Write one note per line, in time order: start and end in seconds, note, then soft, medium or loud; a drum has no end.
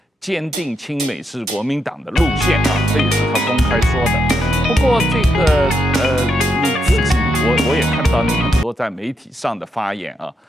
0.53 closed hi-hat medium
1.00 closed hi-hat soft
1.47 closed hi-hat medium
2.17 2.38 G#1 medium
2.17 3.79 G#2 medium
2.17 2.41 F#4 medium
2.17 3.81 F#4 medium
2.17 kick medium
2.17 closed hi-hat medium
2.41 3.23 G#1 medium
2.41 3.10 G#3 medium
2.41 2.64 G#4 medium
2.41 closed hi-hat medium
2.64 4.29 B3 medium
2.64 2.76 A#4 medium
2.64 snare loud
2.64 closed hi-hat medium
2.76 2.99 B4 medium
2.88 3.34 D#4 soft
2.88 closed hi-hat soft
2.99 3.11 D#5 medium
3.11 3.57 G#3 medium
3.11 3.35 A#4 medium
3.11 closed hi-hat medium
3.35 3.79 D#4 medium
3.35 3.47 B4 medium
3.35 snare soft
3.35 closed hi-hat medium
3.47 3.70 D#5 medium
3.58 3.79 F1 medium
3.58 3.79 G#3 medium
3.58 kick medium
3.58 snare soft
3.58 closed hi-hat medium
3.71 3.82 G#4 medium
3.81 4.64 E1 medium
3.81 4.76 E3 medium
3.81 4.06 F#4 medium
3.81 5.44 G#4 medium
3.81 kick loud
3.81 closed hi-hat medium
4.05 5.44 G#3 medium
4.05 4.29 G#4 medium
4.05 closed hi-hat soft
4.29 5.44 D#4 medium
4.29 4.41 A#4 medium
4.29 snare medium
4.29 closed hi-hat medium
4.42 4.65 B4 medium
4.53 4.64 C#4 soft
4.53 closed hi-hat soft
4.64 5.47 E4 soft
4.64 4.76 D#5 medium
4.76 5.17 B1 medium
4.76 5.00 C#3 medium
4.76 5.00 A#4 medium
4.76 kick loud
4.76 closed hi-hat medium
5.00 5.23 D#3 medium
5.00 5.12 B4 medium
5.00 closed hi-hat soft
5.12 5.35 D#5 medium
5.23 5.44 E1 medium
5.23 5.47 E3 medium
5.23 kick medium
5.23 closed hi-hat soft
5.35 5.46 G#4 medium
5.46 5.68 F#1 medium
5.46 7.11 F#2 medium
5.46 5.71 F#4 medium
5.46 7.09 A#4 medium
5.46 kick loud
5.46 closed hi-hat medium
5.69 6.52 F#1 medium
5.69 6.40 F#3 medium
5.69 5.94 G#4 medium
5.69 closed hi-hat soft
5.94 7.08 C#4 soft
5.94 6.05 A#4 medium
5.94 snare loud
5.94 closed hi-hat medium
6.05 6.29 B4 medium
6.18 6.62 F4 soft
6.18 closed hi-hat medium
6.29 6.41 C#5 medium
6.40 6.85 F#3 medium
6.40 6.64 G#4 medium
6.40 closed hi-hat medium
6.63 7.08 F4 soft
6.63 6.75 A#4 medium
6.63 closed hi-hat medium
6.75 6.99 C#5 medium
6.86 7.08 C#2 medium
6.86 7.33 F#3 medium
6.86 kick medium
6.86 closed hi-hat medium
6.98 7.10 G#4 medium
7.09 7.93 D#2 medium
7.09 8.63 D#3 medium
7.09 7.34 F#4 medium
7.09 8.63 F#4 medium
7.09 kick loud
7.09 closed hi-hat medium
7.34 8.04 F#3 medium
7.34 7.58 G#4 medium
7.34 closed hi-hat medium
7.58 8.63 C#4 soft
7.58 7.69 A#4 medium
7.58 snare medium
7.58 closed hi-hat medium
7.70 7.93 B4 medium
7.81 8.28 D#4 medium
7.81 closed hi-hat medium
7.93 8.05 D#5 medium
8.05 8.46 A#1 medium
8.05 8.51 F#3 medium
8.05 8.28 A#4 medium
8.05 kick loud
8.05 closed hi-hat medium
8.28 8.63 D#4 soft
8.28 8.41 B4 medium
8.28 closed hi-hat medium
8.41 8.63 D#5 medium
8.52 8.63 A#1 medium
8.52 8.63 F#3 medium
8.52 kick medium
8.52 snare soft
8.52 closed hi-hat medium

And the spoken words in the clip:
坚定亲美是国民党的路线啊，这也是他公开说的。不过这个呃，你自己我我也看到你很多在媒体上的发言啊，